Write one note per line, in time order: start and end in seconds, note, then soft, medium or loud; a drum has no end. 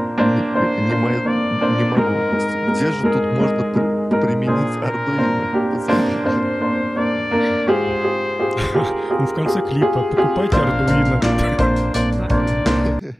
0.00 0.15 A#2 medium
0.00 0.18 A#3 medium
0.00 0.18 D4 medium
0.00 1.99 F4 medium
0.00 0.19 A#4 medium
0.00 0.19 C5 medium
0.18 0.50 A#3 medium
0.18 0.50 D4 medium
0.18 0.50 C5 medium
0.54 0.86 A#3 medium
0.54 0.86 D4 medium
0.54 1.28 C5 medium
0.54 0.86 C5 medium
0.90 1.21 A#3 medium
0.90 1.21 D4 soft
0.90 1.22 C5 medium
1.25 1.57 A#3 medium
1.25 1.57 D4 soft
1.25 1.57 C5 medium
1.25 1.98 D5 medium
1.61 1.92 A#3 medium
1.61 1.93 D4 medium
1.61 1.93 C5 medium
1.97 3.00 G#2 medium
1.97 2.28 G#3 medium
1.97 2.28 D#4 medium
1.97 3.07 A#4 medium
1.97 2.29 A#4 medium
2.32 2.64 G#3 medium
2.32 2.64 D#4 medium
2.32 2.64 A#4 medium
2.67 2.99 G#3 medium
2.67 2.99 D#4 medium
2.67 3.00 A#4 medium
3.03 3.35 G#3 medium
3.03 3.36 D#4 medium
3.03 4.12 G#4 medium
3.03 3.36 A#4 medium
3.40 3.71 G#3 medium
3.40 3.71 D#4 medium
3.40 3.72 A#4 medium
3.75 4.06 G#3 medium
3.75 4.07 D#4 medium
3.75 4.07 A#4 medium
4.11 4.42 G#3 medium
4.11 4.42 D#4 medium
4.11 4.43 A#4 medium
4.47 5.50 A#2 medium
4.47 5.09 A#3 medium
4.47 5.10 D4 medium
4.47 4.84 G#4 medium
4.47 5.10 C5 medium
4.83 5.89 A#4 medium
5.18 5.49 A#3 medium
5.18 5.49 D4 medium
5.18 5.50 C5 medium
5.53 5.85 A#3 medium
5.53 5.85 D4 medium
5.53 5.85 G4 medium
5.88 6.20 A#3 medium
5.88 6.20 D4 medium
5.88 6.21 C5 medium
6.24 6.56 A#3 medium
6.24 6.56 D4 medium
6.24 6.99 C5 medium
6.24 6.57 C5 medium
6.60 6.92 A#3 medium
6.60 6.92 D4 medium
6.60 6.92 C5 medium
6.96 7.27 A#3 medium
6.96 7.28 D4 medium
6.96 7.28 C5 medium
6.96 7.69 D5 medium
7.31 7.63 A#3 medium
7.31 7.63 D4 medium
7.31 7.63 A#4 medium
7.67 8.71 G#2 medium
7.67 7.99 F4 medium
7.67 7.99 G4 medium
7.67 7.99 G#4 medium
7.67 8.76 C5 loud
8.03 8.35 F4 soft
8.03 8.34 G4 medium
8.03 8.35 G#4 medium
8.39 8.70 F4 medium
8.39 8.70 G4 medium
8.39 8.71 G#4 medium
8.74 9.06 F4 medium
8.74 9.05 G4 medium
8.74 9.06 G#4 medium
8.74 9.82 A#4 medium
9.09 9.41 F4 medium
9.09 9.41 G4 medium
9.09 9.42 G#4 medium
9.45 9.77 F4 medium
9.45 9.77 G4 medium
9.45 9.77 G#4 medium
9.81 10.12 F4 medium
9.81 10.12 G4 medium
9.81 10.13 G#4 medium
10.17 10.48 F4 medium
10.17 10.48 G4 medium
10.17 10.49 G#4 medium
10.52 10.81 A#1 medium
10.52 11.56 A#2 medium
10.52 10.84 A#3 medium
10.52 10.84 D4 medium
10.52 10.84 C5 medium
10.52 11.23 F5 medium
10.52 kick loud
10.52 closed hi-hat medium
10.87 11.17 A#1 medium
10.87 11.19 A#3 medium
10.87 11.19 D4 medium
10.87 11.19 C5 medium
10.87 closed hi-hat medium
11.05 closed hi-hat soft
11.22 11.53 A#1 medium
11.22 11.55 A#3 medium
11.22 11.55 D4 medium
11.22 11.55 F4 medium
11.22 11.60 D5 medium
11.22 snare medium
11.22 clap medium
11.22 closed hi-hat medium
11.58 11.88 A#1 medium
11.58 11.90 A#3 medium
11.58 11.90 D4 medium
11.58 11.93 C5 medium
11.58 11.91 C5 medium
11.58 kick medium
11.58 closed hi-hat medium
11.76 closed hi-hat soft
11.94 12.24 A#1 medium
11.94 12.26 A#3 medium
11.94 12.27 D4 medium
11.94 12.27 C5 medium
11.94 12.10 D5 medium
11.94 closed hi-hat medium
12.12 closed hi-hat soft
12.30 12.60 A#1 medium
12.30 12.61 A#3 medium
12.30 12.62 D4 medium
12.30 12.62 C5 medium
12.30 12.98 D5 medium
12.30 kick medium
12.30 closed hi-hat medium
12.47 closed hi-hat soft
12.65 12.95 C2 medium
12.65 12.97 A#3 medium
12.65 12.98 D4 medium
12.65 12.98 C5 medium
12.65 snare medium
12.65 clap medium
12.65 closed hi-hat medium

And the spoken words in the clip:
не, не, мой, не могу. Где, где же тут можно при, применить Ардуино? Подскажи мне. Ну, в конце клипа покупайте Ардуино. Да.